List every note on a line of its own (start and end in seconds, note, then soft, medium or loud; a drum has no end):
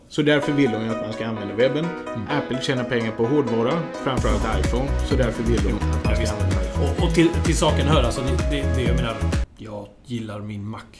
0.42 0.57 B3 loud
0.42 0.57 D#4 loud
0.42 0.57 F#4 medium
0.42 0.57 B4 loud
0.42 swell medium
0.65 0.81 B3 medium
0.65 0.81 D#4 medium
0.65 0.81 F#4 medium
0.65 0.81 B4 medium
0.65 0.75 F#5 medium
0.89 1.04 B3 medium
0.89 1.04 D#4 medium
0.89 1.04 F#4 medium
0.89 1.04 B4 medium
0.89 1.07 D#5 medium
1.12 1.28 B3 medium
1.12 1.28 D#4 medium
1.12 1.28 F#4 medium
1.12 1.28 B4 medium
1.12 1.22 C#5 medium
1.36 1.51 B3 medium
1.36 1.51 D#4 medium
1.36 1.51 F#4 medium
1.36 1.51 B4 medium
1.59 1.74 B3 medium
1.59 1.74 D#4 medium
1.59 1.75 F#4 medium
1.59 1.78 B4 medium
1.59 1.75 B4 medium
1.83 1.98 B3 medium
1.83 1.98 D#4 medium
1.83 1.98 F#4 medium
1.83 1.98 A#4 loud
1.83 1.92 B4 medium
2.06 2.21 B3 medium
2.06 2.21 D#4 medium
2.06 2.21 F#4 medium
2.06 2.22 B4 medium
2.06 2.15 D#5 medium
2.30 2.45 B3 loud
2.30 2.45 E4 loud
2.30 2.45 G#4 loud
2.30 2.45 B4 loud
2.53 2.68 B3 medium
2.53 2.68 E4 medium
2.53 2.68 G#4 medium
2.53 2.68 B4 medium
2.53 2.62 E5 medium
2.76 2.92 B3 medium
2.76 2.92 E4 medium
2.76 2.92 G#4 medium
2.76 2.92 B4 medium
2.76 2.95 D#5 medium
3.00 3.15 B3 medium
3.00 3.15 E4 medium
3.00 3.15 G#4 medium
3.00 3.15 B4 medium
3.00 3.09 C#5 medium
3.23 3.38 B3 medium
3.23 3.39 E4 medium
3.23 3.39 G#4 medium
3.23 3.39 B4 medium
3.47 3.62 B3 medium
3.47 3.62 E4 medium
3.47 3.62 G#4 medium
3.47 3.65 B4 medium
3.47 3.62 B4 loud
3.70 3.85 B3 medium
3.70 3.85 E4 medium
3.70 3.85 G#4 medium
3.70 3.86 B4 medium
3.70 3.80 B4 medium
3.94 4.13 B3 medium
3.94 4.13 D#4 medium
3.94 4.13 F#4 medium
3.94 4.13 B4 medium
3.94 4.03 D#5 medium
4.17 4.42 B1 loud
4.17 6.03 B2 medium
4.17 6.03 D#3 medium
4.17 6.03 F#3 medium
4.17 4.32 B3 loud
4.17 4.32 D#4 loud
4.17 6.03 D#4 medium
4.17 6.03 F#4 medium
4.17 4.32 F#4 loud
4.17 4.32 B4 loud
4.17 kick loud
4.17 crash loud
4.17 impact medium
4.17 shaker medium
4.29 closed hi-hat soft
4.29 shaker soft
4.41 4.56 B3 medium
4.41 4.56 D#4 medium
4.41 4.56 F#4 medium
4.41 4.56 B4 loud
4.41 shaker soft
4.52 4.69 C#2 medium
4.52 closed hi-hat medium
4.52 shaker medium
4.64 4.79 B3 medium
4.64 4.79 D#4 medium
4.64 4.79 F#4 medium
4.64 4.79 B4 medium
4.64 5.12 C#5 medium
4.64 kick loud
4.64 snare medium
4.64 clap loud
4.64 shaker medium
4.76 closed hi-hat medium
4.76 shaker medium
4.87 5.04 B1 medium
4.87 5.03 B3 medium
4.87 5.03 D#4 medium
4.87 5.03 F#4 medium
4.87 5.03 B4 medium
4.87 shaker soft
4.99 closed hi-hat medium
4.99 shaker medium
5.11 5.28 B2 loud
5.11 5.26 B3 loud
5.11 5.26 D#4 medium
5.11 5.26 F#4 medium
5.11 6.01 B4 medium
5.11 5.26 B4 loud
5.11 kick loud
5.11 shaker medium
5.23 closed hi-hat medium
5.23 shaker medium
5.34 5.49 B3 medium
5.34 5.49 D#4 medium
5.34 5.50 F#4 medium
5.34 5.50 B4 medium
5.34 shaker medium
5.46 5.55 B1 loud
5.46 closed hi-hat medium
5.46 shaker medium
5.57 5.73 B3 medium
5.57 5.73 D#4 medium
5.57 5.73 F#4 medium
5.57 5.73 B4 medium
5.57 kick loud
5.57 snare loud
5.57 clap loud
5.57 shaker medium
5.70 closed hi-hat medium
5.70 shaker medium
5.81 5.98 D#2 loud
5.81 5.96 B3 medium
5.81 5.96 D#4 medium
5.81 5.96 F#4 medium
5.81 5.96 B4 loud
5.81 clap medium
5.81 shaker soft
5.93 closed hi-hat medium
5.93 shaker medium
6.04 6.30 E2 loud
6.04 7.67 B2 medium
6.04 9.44 E3 medium
6.04 9.44 G#3 medium
6.04 6.20 B3 medium
6.04 9.44 E4 medium
6.04 6.20 E4 medium
6.04 9.44 G#4 medium
6.04 6.20 G#4 medium
6.04 6.20 B4 loud
6.04 6.53 D#5 loud
6.04 kick loud
6.04 shaker medium
6.17 closed hi-hat medium
6.17 shaker soft
6.28 6.43 B3 medium
6.28 6.43 E4 medium
6.28 6.43 G#4 medium
6.28 6.43 B4 medium
6.28 shaker soft
6.40 6.57 F#2 medium
6.40 closed hi-hat medium
6.40 shaker medium
6.51 6.67 B3 medium
6.51 6.67 E4 medium
6.51 6.67 G#4 medium
6.51 6.67 A#4 medium
6.51 7.00 C#5 medium
6.51 kick loud
6.51 snare medium
6.51 clap loud
6.51 shaker medium
6.64 closed hi-hat medium
6.64 shaker medium
6.75 6.92 E2 loud
6.75 6.90 B3 medium
6.75 6.90 E4 medium
6.75 6.90 G#4 medium
6.75 6.90 B4 medium
6.75 shaker soft
6.87 closed hi-hat medium
6.87 shaker medium
6.98 7.15 E3 loud
6.98 7.13 B3 loud
6.98 7.13 E4 medium
6.98 7.14 G#4 medium
6.98 7.14 B4 loud
6.98 7.65 B4 medium
6.98 kick loud
6.98 shaker medium
7.10 closed hi-hat medium
7.10 shaker medium
7.22 7.37 B3 medium
7.22 7.37 E4 medium
7.22 7.37 G#4 medium
7.22 7.37 B4 medium
7.22 shaker medium
7.34 7.42 E2 medium
7.34 closed hi-hat medium
7.34 shaker medium
7.45 7.60 B3 medium
7.45 7.60 E4 medium
7.45 7.60 G#4 medium
7.45 7.61 A#4 medium
7.45 kick loud
7.45 snare loud
7.45 clap loud
7.45 shaker medium
7.57 closed hi-hat medium
7.57 shaker medium
7.69 8.11 E2 medium
7.69 9.44 C#3 medium
7.69 8.06 C#4 loud
7.69 8.06 E4 medium
7.69 8.06 G#4 medium
7.69 8.06 C#5 loud
7.69 clap medium
7.69 shaker medium
7.80 closed hi-hat medium
7.80 shaker medium
7.92 kick loud
7.92 shaker medium
8.04 closed hi-hat medium
8.04 shaker medium
8.15 8.31 C#4 medium
8.15 8.31 E4 medium
8.15 8.31 G#4 medium
8.15 8.31 C#5 loud
8.15 shaker soft
8.27 8.44 D#2 loud
8.27 closed hi-hat medium
8.27 shaker medium
8.39 8.54 C#4 medium
8.39 8.54 E4 medium
8.39 8.54 G#4 medium
8.39 8.54 B4 medium
8.39 8.87 D#5 medium
8.39 kick loud
8.39 snare medium
8.39 clap loud
8.39 shaker medium
8.51 closed hi-hat medium
8.51 shaker medium
8.62 8.79 E2 medium
8.62 8.78 C#4 medium
8.62 8.78 E4 medium
8.62 8.78 G#4 medium
8.62 8.78 C#5 medium
8.62 shaker soft
8.74 closed hi-hat medium
8.74 shaker medium
8.86 9.03 E3 medium
8.86 9.01 C#4 medium
8.86 9.01 E4 medium
8.86 9.01 G#4 medium
8.86 9.44 C#5 medium
8.86 9.01 C#5 loud
8.86 kick loud
8.86 shaker medium
8.98 closed hi-hat medium
8.98 shaker medium
9.09 9.24 C#4 medium
9.09 9.24 E4 medium
9.09 9.25 G#4 medium
9.09 9.25 C#5 medium
9.09 shaker soft
9.21 9.30 E2 loud
9.21 closed hi-hat medium
9.21 shaker medium
9.32 9.44 C#4 medium
9.32 9.44 E4 medium
9.32 9.44 G#4 medium
9.32 9.44 C#5 medium
9.32 kick loud
9.32 snare loud
9.32 clap loud
9.32 shaker medium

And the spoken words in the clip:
Så därför vill de ju att man ska använda webben. Mm. Apple tjänar pengar på hårdvara. Framförallt ja. iPhone. Så därför vill de jo, att man ska visst. använda iPhone. Och, och till, till, saken hör, alltså det, det, det jag menar jag gillar min Mac.